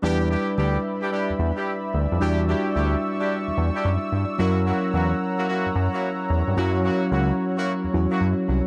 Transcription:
0.02 E2 G3 D4 E4 G4 B4 D5 E5 B5 E6
0.30 G3 D4 E4 G4
0.57 D2 G3 D4 E4 G4
1.02 G3 D4 E4 G4
1.11 G3 D4 E4 G4
1.30 E2
1.39 E2
1.56 G3 D4 E4 G4
1.94 D2
2.12 F2
2.20 E2 G3 D4 E4 F#4 G4 C#6
2.48 G3 D4 E4 G4
2.75 D2 G3 D4 E4 G4
3.20 G3 D4 E4 G4
3.48 E2
3.58 E2
3.74 G3 D4 E4 G4
3.85 F#2
4.12 G2
4.38 F#2 F#3 A#3 C#4 E4 F#4 A#4 C#5 F#5 A#5
4.66 F#3 A#3 E4 F#4
4.93 E2 F#3 A#3 E4 F#4
5.38 F#3 A#3 E4 F#4
5.48 F#3 A#3 E4 F#4
5.66 F#2
5.75 F#2
5.93 F#3 A#3 E4 F#4
6.30 E2
6.48 G2
6.57 F#2 F#3 A#3 C#4 E4 F#4
6.84 F#3 A#3 E4 F#4
7.12 C#2 F#3 A#3 E4 F#4
7.56 F#3 A#3 E4 F#4
7.84 E2
7.93 E2 F#3 C#4 E4 F#4
8.11 F#3 A#3 E4 F#4
8.21 F#2
8.48 C2

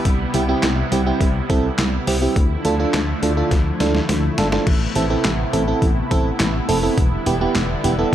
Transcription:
Already playing: G3 B3 E4
0.05 C2 C3, kick, closed hi-hat
0.34 C2 C4 E4 G4, closed hi-hat
0.49 C4 E4 G4
0.63 C2, snare, clap, closed hi-hat
0.92 C2 C4 E4 G4, closed hi-hat
1.07 C4 E4 G4
1.21 C2, kick, closed hi-hat
1.50 C2 C4 E4 A4, kick, closed hi-hat
1.78 C2, snare, clap, closed hi-hat
2.07 C2 C4 E4 G4, open hi-hat
2.22 C4 E4 G4
2.36 D2 D3 F3 A3 E4, kick, closed hi-hat
2.65 D2 D4 F4 A4, closed hi-hat
2.80 D4 F4 A4
2.94 D2, snare, clap, closed hi-hat
3.22 D2 D4 F4 A4, closed hi-hat
3.37 D4 F4 A4
3.51 D2, kick, snare, closed hi-hat
3.80 D2 D4 F4 A4, snare, closed hi-hat
3.95 snare
4.09 D2, snare, closed hi-hat
4.38 G1 D4 F4 A4, snare, closed hi-hat
4.52 D4 F4 A4, snare
4.66 A1 C3 B3, kick, crash
4.95 A1 C4 E4 A4, closed hi-hat
5.10 C4 E4 A4
5.24 A1, snare, clap, closed hi-hat
5.53 A1 C4 E4 A4, closed hi-hat
5.68 C4 E4 A4
5.82 A1, kick, closed hi-hat
6.11 A1 C4 E4 A4, kick, closed hi-hat
6.40 A1, snare, clap, closed hi-hat
6.69 F1 C4 E4 A4, open hi-hat
6.83 C4 E4 A4
6.98 E1 D3 G3, kick, closed hi-hat
7.26 E1 B3 E4 G4, closed hi-hat
7.41 B3 E4 G4
7.55 E1, snare, clap, closed hi-hat
7.84 E1 B3 E4 G4, closed hi-hat
7.99 B3 E4 A4

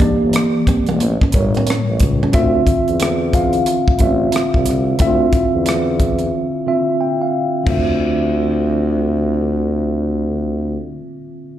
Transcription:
Already playing: E3 A#3 G4 D5
0.00 D4, kick, closed hi-hat
0.23 G1
0.33 muted nylon-string guitar stroke, cross-stick, closed hi-hat
0.67 E1 C4, kick, closed hi-hat
0.87 E1 A#3, closed hi-hat
1.00 A1, closed hi-hat
1.21 G1 C#4, kick
1.32 G1 A2 G3 A#4 C#5, muted nylon-string guitar stroke, kick, closed hi-hat
1.54 C4, closed hi-hat
1.67 C#4, cross-stick, closed hi-hat
1.89 A1
2.00 C#2, muted nylon-string guitar stroke, kick, closed hi-hat
2.23 C#4
2.32 D2 D3 C4 F4 E5, kick, closed hi-hat
2.67 kick, closed hi-hat
2.88 E2, closed hi-hat
3.00 cross-stick, closed hi-hat
3.33 D3 C4 F4 F5, kick, closed hi-hat
3.53 closed hi-hat
3.66 closed hi-hat
3.88 A1, kick
3.99 A1 D3 C4 F4 E5, kick, closed hi-hat
4.32 cross-stick, closed hi-hat
4.54 C2, kick
4.66 C2, cross-stick, closed hi-hat
4.99 D2 D3 C4 E4 E5, kick, closed hi-hat
5.08 F4
5.33 kick, closed hi-hat
5.55 E2
5.66 cross-stick, closed hi-hat
6.00 kick, closed hi-hat
6.19 closed hi-hat
6.67 D3 C4 F4 E5
7.01 G5
7.22 F5
7.63 D2 D3 C4, kick, floor tom, crash
7.68 F4 E5

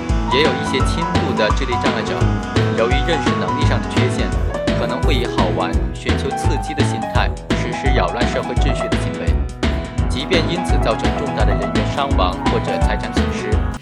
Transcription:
0.09 A1 A2 E3, kick, ride
0.27 E2 A2 E3 A#5, ride
0.32 B5
0.44 F#2 A2 E3 F#3 A3 C#4 E4 G5, snare, ride
0.66 F#2 A2 E3 C#4 E4 B5, ride
0.79 E2 F#2 A2 F#3 E6, kick, ride
0.97 A#5, muted upright bass stroke
1.01 A2 F#3 B5, ride
1.14 F#2 A2 E3 G3 A3 C#4 E4 G5, snare, ride
1.36 A2 E3 C#4 E4 B5, muted upright bass stroke, ride
1.50 B1 B2 F#3 D6, kick, ride
1.71 F#2 B2 F#3 F#5 B5, ride
1.85 G#2 B2 D#3 G#3 A3 B3 F#4, snare, ride
2.07 A2 B2 F#3 B3 F#4, ride
2.20 F#2 G#2 B2 G#3, kick, ride
2.42 B2 G#3, muted upright bass stroke, ride
2.55 A2 B2 D#3 A3 B3 F#4, snare, ride
2.77 B2 F#3 B3 F#4, muted upright bass stroke, ride
2.90 B1 B2 F#3 F#5, kick, ride
3.12 F#2 B2 F#3 G#5, ride
3.26 G#2 B2 D#3 G#3 A3 B3 F#4 C#6, snare, ride
3.48 A2 B2 F#3 B3 F#4 B5, ride
3.61 F#2 G#2 B2 G#3, kick, snare, ride
3.83 B2 G#3, muted upright bass stroke, ride
3.97 A2 B2 D#3 A3 B3 F#4, snare, ride
4.18 B2 F#3 B3 F#4, muted upright bass stroke, kick, ride
4.32 E1 E2, kick, closed hi-hat
4.50 C#5
4.54 D5, muted upright bass stroke, snare, closed hi-hat
4.67 G#1 E3 G#3 B3 E4, snare, closed hi-hat
4.89 B3 E4 B4, muted upright bass stroke, snare, closed hi-hat
5.03 G#1 B2 G4, kick, closed hi-hat
5.24 E4 G#4, muted upright bass stroke, closed hi-hat
5.37 A#1 E3 G#3 B3 E4, snare, closed hi-hat
5.59 B3 E4, muted upright bass stroke, closed hi-hat
5.73 B1 B2, kick, closed hi-hat
5.95 muted upright bass stroke, closed hi-hat
6.08 E2 D#3 A3 B3 F#4, snare, closed hi-hat
6.30 G5, muted upright bass stroke, closed hi-hat
6.44 G#2 A5, kick, snare, closed hi-hat
6.56 G5
6.65 G5, muted upright bass stroke, closed hi-hat
6.79 F#2 A2 A5, snare, closed hi-hat
6.91 G5
7.01 D#5 G#5, muted upright bass stroke, closed hi-hat
7.15 E1 E2, kick, closed hi-hat
7.37 muted upright bass stroke, closed hi-hat
7.50 G#1 E3 G#3 B3 E4, snare, closed hi-hat
7.72 B3 E4 G#5, muted upright bass stroke, closed hi-hat
7.85 G#1 B2 F#5, kick, closed hi-hat
7.96 E5
8.08 G#5, closed hi-hat
8.21 B1 E3 G#3 B3 E4 F#5, snare, closed hi-hat
8.33 E5
8.43 B3 E4 G#5, muted upright bass stroke, closed hi-hat
8.56 G#1 E2 F#5, kick, closed hi-hat
8.69 E5
8.76 D#5, muted upright bass stroke, snare, closed hi-hat
8.80 E5
8.92 A1 E3 G#3 B3 E4, snare, closed hi-hat
9.14 muted upright bass stroke, snare, closed hi-hat
9.27 C#2 B2, kick, closed hi-hat
9.49 muted upright bass stroke, closed hi-hat
9.63 C#2 E3 G#3 B3 E4, kick, snare, closed hi-hat
9.84 B3 E4, muted upright bass stroke, snare, closed hi-hat
9.98 E1 E2 B2, kick, closed hi-hat
10.20 E2 B2, muted upright bass stroke, snare, closed hi-hat
10.33 G#1 E2 C#3 E3 G#3 B3 E4, snare, closed hi-hat
10.55 E2 B2 B3 E4 G#5, muted upright bass stroke, snare, closed hi-hat
10.69 G#1 E2 B2 C#3 F#5, kick, closed hi-hat
10.81 E5
10.90 E2 C#3 G#5, muted upright bass stroke, closed hi-hat
11.04 B1 E2 B2 E3 G#3 B3 E4 F#5, snare, closed hi-hat
11.16 E5
11.26 E2 B2 G#5, muted upright bass stroke, closed hi-hat
11.39 G#1 E2 B2 F#5, kick, closed hi-hat
11.51 E5
11.58 E2 B2 D#5, closed hi-hat
11.63 E5
11.75 A1 E2 C#3 E3 G#3 B3 E4, snare, closed hi-hat
11.97 E2 B2 B3 E4, closed hi-hat
12.10 C#2 E2 B2 C#3, kick, closed hi-hat
12.32 E2 C#3, muted upright bass stroke, closed hi-hat
12.41 G5 A#5
12.45 A#1 E2 B2 E3 G#3 B3 E4 B5, snare, closed hi-hat
12.67 E2 B2 B3 E4 D5 G5, muted upright bass stroke, closed hi-hat
12.80 B1 B2 F#3 F#5 A5, kick, closed hi-hat
13.03 B2 F#3, muted upright bass stroke, closed hi-hat
13.16 D#2 B2 D#3 G#3 A3 B3 F#4, snare, closed hi-hat
13.38 B2 F#3 B3 F#4, muted upright bass stroke, closed hi-hat
13.52 D#2 G#2 B2 G#3, kick, snare, closed hi-hat
13.74 B2, closed hi-hat

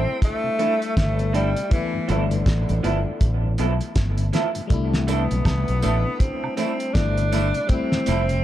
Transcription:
Already playing: G3 A3 C4 D4 E4
0.06 C3
0.22 A3, kick, closed hi-hat
0.44 C3
0.59 E3 A3 D4 E4 A4, closed hi-hat
0.82 closed hi-hat
0.97 G1 A3, kick, snare, closed hi-hat
1.18 C3, closed hi-hat
1.33 E3 G3 A3 D4 E4 A4, closed hi-hat
1.56 C3, closed hi-hat
1.70 E3 A3, kick, closed hi-hat
1.74 B3 E4
1.94 G2 D3
2.08 G1 D3 F3 A3 B3 E4 A4, closed hi-hat
2.31 G2 D3, closed hi-hat
2.46 A1, kick, snare, closed hi-hat
2.69 A1 G2 D3, closed hi-hat
2.83 G1 F3 A3 B3 E4 A4, closed hi-hat
3.06 G2 D3
3.21 A1, kick, closed hi-hat
3.43 G2 D3
3.58 B1 F3 A3 B3 E4 A4, closed hi-hat
3.81 closed hi-hat
3.96 G1, kick, snare, closed hi-hat
4.18 G2 D3, closed hi-hat
4.33 F3 A3 B3 E4 A4, snare, closed hi-hat
4.55 G2 D3, closed hi-hat
4.67 C2 G3 A3 D4, kick, closed hi-hat
4.73 E4
4.93 C3, snare
5.07 E3 A3 B3 D4 E4 A4, closed hi-hat, tambourine
5.30 B1 C3, closed hi-hat
5.45 C2, kick, snare, closed hi-hat, high woodblock
5.68 B1 C3, closed hi-hat
5.82 A1 E3 A3 D4 E4 A4, closed hi-hat, tambourine
6.06 C3
6.19 C4, kick, closed hi-hat
6.43 C3, high woodblock
6.56 E3 A3 C4 D4 E4 A4, closed hi-hat, tambourine
6.80 closed hi-hat
6.93 G1 G3 A3 D4 E4, kick, snare, closed hi-hat
7.17 C3, closed hi-hat
7.32 E3 A3 D4 E4 A4, closed hi-hat, tambourine
7.54 C3, closed hi-hat
7.67 G3 A3 C4, kick, closed hi-hat
7.71 C4 E4
7.92 F2 C3, snare
8.06 F1 F3 A3 C4 E4 A4, closed hi-hat, tambourine
8.29 F2 C3, closed hi-hat

